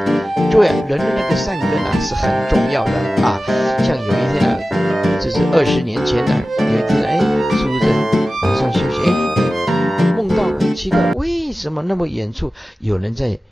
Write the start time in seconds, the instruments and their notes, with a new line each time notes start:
Already playing: bassoon G2
0.06 steel-string acoustic guitar D3 F3 A#3 D4 G4, violin D5
0.25 violin G5
0.36 bassoon D3, steel-string acoustic guitar D3 F3 A#3 D4 G4
0.68 steel-string acoustic guitar D3 F3 A#3 D4 G4
0.98 steel-string acoustic guitar C3 G3 A#3 D#4 G4, bassoon C3
1.17 violin C6
1.30 steel-string acoustic guitar C3 G3 A#3 D#4 G4, violin A#5
1.47 violin A5
1.60 bassoon G2, steel-string acoustic guitar C3 G3 A#3 D#4 G4, violin A#5
1.78 violin C6
1.92 steel-string acoustic guitar C3 G3 A#3 D#4 G4, violin A5
2.10 violin G#5
2.23 bassoon C3, steel-string acoustic guitar C3 G3 A#3 D#4 G4, violin G5
2.41 violin F5
2.54 steel-string acoustic guitar C3 G3 A#3 D#4 G4, violin G5
2.66 violin A5
2.75 violin G5
2.85 bassoon G2, steel-string acoustic guitar C3 G3 A#3 D#4 G4, violin F5
3.04 violin E5
3.16 steel-string acoustic guitar C3 G3 A#3 D#4 G4, violin D#5
3.34 violin D5
3.47 bassoon C3, steel-string acoustic guitar C3 G3 A#3 D#4 G4, violin D#5
3.65 violin G4
3.77 steel-string acoustic guitar C3 G3 A#3 D#4 G4, violin A#4
3.96 violin D5
4.09 bassoon G2, steel-string acoustic guitar C3 G3 A#3 D#4 G4, violin D#5
4.28 violin F5
4.40 steel-string acoustic guitar C3 G3 A#3 D#4 G4, violin G5
4.59 violin E5
4.71 bassoon G2, steel-string acoustic guitar D3 F3 A#3 D4 G4, violin F5
4.90 violin D#5
5.03 steel-string acoustic guitar D3 F3 A#3 D4 G4, violin D5
5.21 violin C5
5.34 bassoon D3, steel-string acoustic guitar D3 F3 A#3 D4 G4, violin A#4
5.52 violin F4
5.65 steel-string acoustic guitar D3 F3 A#3 D4 G4
5.95 bassoon D2, steel-string acoustic guitar D3 A3 C4 F#4 A4
6.15 violin F#4
6.26 steel-string acoustic guitar D3 A3 C4 F#4 A4, violin A4
6.45 violin C5
6.57 bassoon A2, steel-string acoustic guitar D3 A3 C4 F#4 A4, violin D5
6.75 violin D#5
6.88 steel-string acoustic guitar D3 A3 C4 F#4 A4, violin F#5
7.06 violin G5
7.19 bassoon D2, steel-string acoustic guitar D3 A3 C4 F#4 A4, violin F#5
7.37 violin A#5
7.50 steel-string acoustic guitar D3 A3 C4 F#4 A4, violin D6
7.68 violin B5
7.80 bassoon A2, steel-string acoustic guitar D3 A3 C4 F#4 A4, violin C6
8.12 steel-string acoustic guitar D3 A3 C4 F#4 A4
8.29 violin D6
8.43 bassoon C2, steel-string acoustic guitar C3 G3 A#3 D#4 G4, violin D#6
8.62 violin G5
8.74 bassoon D2, steel-string acoustic guitar C3 G3 A#3 D#4 G4, violin A#5
8.92 violin D6
9.05 bassoon D#2, steel-string acoustic guitar C3 G3 A#3 D#4 G4, violin D#6
9.36 bassoon F2, steel-string acoustic guitar C3 G3 A#3 D#4 G4
9.53 violin C6
9.67 bassoon G2, steel-string acoustic guitar D3 F3 A#3 D4 G4, violin A#5
9.98 steel-string acoustic guitar D3 F3 A#3 D4 G4
10.29 bassoon D2, steel-string acoustic guitar D3 A3 C4 F#4 A4
10.60 steel-string acoustic guitar D3 A3 C4 F#4 A4
10.91 bassoon G2, steel-string acoustic guitar D3 F3 A#3 D4 G4, violin A#4, accordion F5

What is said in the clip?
对，人的那个善根啊是很重要的啊。像有一天呢，这是二十年前呢，有一天呢，哎，是不是在晚上休息？哎，梦到哎，奇怪，为什么那么远处有人在？